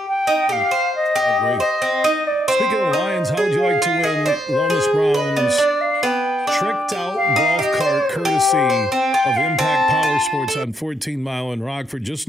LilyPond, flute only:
\new Staff \with { instrumentName = "Flute" } { \time 4/4 \key c \minor \tempo 4 = 135 g''4 f''4 ees''4. ees''8~ | ees''4 d''8 c''2 r8 | f''4 ees''8 d''8 c''4 r8 ees''8 | d''4 f''8 g''2 r8 |
f''4 ees''8 d''4 r8 c''4 | g''4 f''8 a''2 r8 | }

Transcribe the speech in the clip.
Mm, I agree. Speaking of Lions, how would you like to win Lomas Brown's tricked out golf cart courtesy of Impact Power Sports on 14 Mile in Rockford, just